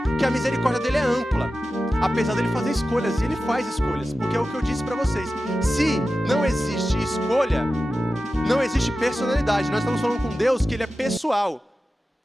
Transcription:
0.05 0.49 D#2 medium
0.05 0.46 G4 medium
0.05 0.47 A#4 loud
0.05 kick medium
0.28 snare soft
0.47 0.71 A#1 medium
0.47 0.71 G4 medium
0.47 0.70 A#4 loud
0.47 snare soft
0.69 0.92 A#4 medium
0.69 0.91 D5 medium
0.69 snare soft
0.79 snare soft
0.89 1.13 D#2 medium
0.89 1.34 G4 medium
0.89 1.34 C5 loud
0.89 kick medium
0.89 snare soft
1.01 snare soft
1.12 snare soft
1.31 1.43 A#1 medium
1.31 1.51 G4 medium
1.31 1.51 A#4 medium
1.31 kick medium
1.52 1.71 D#4 medium
1.52 1.70 G4 medium
1.52 snare soft
1.62 snare soft
1.71 1.89 G3 medium
1.71 1.89 A#3 medium
1.71 1.91 D#4 medium
1.71 1.95 G4 medium
1.71 snare soft
1.91 2.36 D#2 medium
1.91 2.15 D#4 medium
1.91 2.15 A4 loud
1.91 kick medium
2.03 snare soft
2.13 2.31 G3 medium
2.13 2.32 A#3 soft
2.13 2.33 G4 medium
2.13 2.32 A#4 medium
2.13 snare soft
2.23 snare soft
2.33 2.57 A#1 loud
2.33 2.58 G4 medium
2.33 2.56 A#4 loud
2.33 snare soft
2.44 snare soft
2.54 2.74 G3 medium
2.54 2.73 A#3 medium
2.54 2.78 F#4 medium
2.54 2.77 A4 medium
2.54 snare soft
2.66 snare soft
2.76 2.99 D#2 medium
2.76 3.19 D#4 medium
2.76 3.18 G4 medium
2.76 kick medium
2.76 snare soft
2.87 snare soft
2.98 3.15 G3 medium
2.98 3.15 A#3 medium
2.98 snare soft
3.08 snare soft
3.17 3.29 A#1 medium
3.17 3.79 D#4 medium
3.17 3.78 A4 medium
3.17 kick medium
3.29 snare soft
3.40 3.56 G3 soft
3.40 3.55 A#3 soft
3.40 snare soft
3.49 snare soft
3.59 snare soft
3.69 snare soft
3.77 4.21 D2 medium
3.77 4.00 F#4 medium
3.77 3.99 A4 medium
3.77 kick medium
4.02 snare soft
4.20 4.43 A1 loud
4.20 4.45 F#4 medium
4.20 4.44 A4 loud
4.20 snare soft
4.42 4.63 D#4 medium
4.42 4.63 G4 medium
4.42 snare soft
4.53 snare soft
4.61 4.85 D2 medium
4.61 4.76 D4 medium
4.61 4.77 F#4 medium
4.61 kick medium
4.61 snare soft
4.74 4.90 D4 medium
4.74 4.90 F#4 medium
4.74 snare soft
4.85 snare soft
4.91 5.07 D4 medium
4.91 5.07 F#4 medium
5.04 5.16 A1 medium
5.04 5.26 F#4 medium
5.04 5.28 A#4 medium
5.04 kick medium
5.26 5.47 F#4 medium
5.26 5.48 A4 medium
5.26 snare soft
5.35 snare soft
5.45 5.63 F#3 medium
5.45 5.62 A3 medium
5.45 5.65 G4 medium
5.45 5.67 A#4 medium
5.45 snare soft
5.64 6.08 D2 medium
5.64 5.88 A4 medium
5.64 5.89 C5 medium
5.64 kick medium
5.86 6.04 F#3 medium
5.86 6.03 A3 medium
5.86 6.08 F#4 medium
5.86 6.08 A4 medium
5.86 snare soft
6.05 6.29 A1 medium
6.05 6.28 A4 medium
6.05 6.31 C5 loud
6.05 snare soft
6.27 6.45 F#3 medium
6.27 6.46 A3 medium
6.27 6.50 G4 medium
6.27 6.51 A#4 medium
6.27 snare soft
6.38 snare soft
6.47 6.71 D2 medium
6.47 6.72 A4 medium
6.47 6.74 C5 medium
6.47 kick medium
6.47 snare soft
6.59 snare soft
6.70 6.87 F#3 medium
6.70 6.87 A3 medium
6.70 6.90 G4 medium
6.70 6.90 A#4 medium
6.70 snare soft
6.90 7.02 A1 loud
6.90 7.47 F#4 medium
6.90 7.46 A4 medium
6.90 kick medium
7.10 7.27 F#3 medium
7.10 7.27 A3 medium
7.10 snare soft
7.20 snare soft
7.30 snare soft
7.50 7.93 D#2 medium
7.50 7.74 D#4 medium
7.50 7.72 A4 medium
7.50 kick medium
7.71 7.96 D4 medium
7.71 7.93 F#4 medium
7.71 snare soft
7.91 8.15 A#1 medium
7.91 8.15 D#4 medium
7.91 8.14 A4 loud
7.91 snare soft
8.13 8.34 D#4 medium
8.13 8.33 G4 medium
8.13 snare soft
8.24 snare soft
8.33 8.57 D#2 medium
8.33 8.78 D#4 medium
8.33 8.79 F#4 medium
8.33 kick medium
8.33 snare soft
8.45 snare soft
8.56 snare soft
8.75 8.87 A#1 loud
8.75 8.98 G4 medium
8.75 8.97 A#4 medium
8.75 kick medium
8.96 9.18 F#4 medium
8.96 9.16 A4 medium
8.96 snare soft
9.07 snare soft
9.15 9.34 G3 medium
9.15 9.32 A#3 medium
9.15 9.39 D#4 medium
9.15 9.37 G4 medium
9.15 snare soft
9.35 9.78 D2 medium
9.35 10.83 D4 medium
9.35 10.82 F#4 loud
9.35 kick medium
9.47 snare soft
9.58 snare soft
9.77 10.00 A1 loud
9.77 snare soft
9.88 snare soft
9.99 snare soft
10.09 snare soft
10.18 10.42 D2 medium
10.18 kick medium
10.18 snare soft
10.29 snare soft
10.40 snare soft
10.60 10.72 A1 medium
10.60 kick medium
10.71 snare soft
10.81 snare soft
10.90 snare soft
11.00 11.17 F#3 medium
11.00 11.17 A3 medium
11.00 snare soft
11.10 snare soft

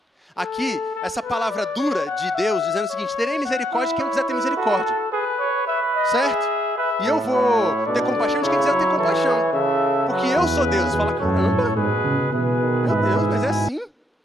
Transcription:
0.39 0.91 A4 medium
0.95 1.08 A4 medium
1.23 1.50 B4 medium
1.51 1.78 D5 medium
1.78 2.06 C#5 medium
2.07 2.36 F#5 medium
2.35 2.89 E5 medium
2.90 3.44 C#5 medium
3.45 3.75 F#5 medium
3.73 4.25 E4 medium
3.73 4.02 E5 medium
4.01 4.31 C#5 medium
4.29 4.56 E4 medium
4.29 4.57 B4 medium
4.57 4.84 F#4 medium
4.57 5.11 A4 medium
4.85 4.97 A4 medium
5.12 5.25 G#4 medium
5.12 5.66 B4 medium
5.40 5.67 C#5 medium
5.67 6.21 B4 medium
5.67 5.80 E5 medium
5.95 6.22 D#5 medium
6.23 6.77 G#4 medium
6.23 6.76 E5 medium
6.77 6.90 B4 medium
6.77 7.13 E5 medium
7.05 7.56 A2 medium
7.05 7.17 A4 medium
7.32 7.61 F#4 medium
7.32 7.83 C#5 medium
7.59 7.86 A2 medium
7.59 7.86 E4 medium
7.87 8.14 B2 medium
7.87 8.44 D4 medium
7.87 8.44 D5 medium
8.15 8.42 D3 medium
8.42 8.70 C#3 medium
8.42 8.98 E4 medium
8.42 8.98 C#5 medium
8.71 8.98 F#3 medium
8.98 9.52 E3 medium
8.98 9.11 A4 medium
8.98 9.53 C#5 medium
9.26 9.39 G#4 medium
9.53 10.08 C#3 medium
9.53 10.08 A4 medium
9.53 10.08 E5 medium
10.08 10.38 F#3 medium
10.08 10.44 F#4 medium
10.08 11.18 B4 medium
10.36 10.88 E2 medium
10.36 10.64 E3 medium
10.64 10.94 C#3 medium
10.64 11.16 G#4 medium
10.92 11.05 E2 medium
10.92 11.20 B2 medium
11.20 11.50 F#2 medium
11.20 11.76 A2 medium
11.20 11.76 A4 medium
11.20 11.75 C#5 medium
11.48 11.75 A2 medium
11.76 11.89 G#2 medium
11.76 12.31 B2 medium
11.76 12.31 G#4 medium
11.76 12.31 B4 medium
12.04 12.17 C#3 medium
12.32 12.90 B2 medium
12.32 12.60 E3 medium
12.32 12.87 G#4 medium
12.32 12.88 B4 medium
12.61 12.90 D#3 medium
12.88 13.46 G#2 medium
12.88 13.45 E3 medium
12.88 13.19 B4 medium
12.88 12.97 E5 medium
12.96 13.04 D#5 medium
13.03 13.45 E5 medium
13.17 13.45 G#4 medium
13.45 13.69 G#2 medium
13.45 13.69 B2 medium
13.45 13.69 E4 medium
13.45 13.69 G#5 medium

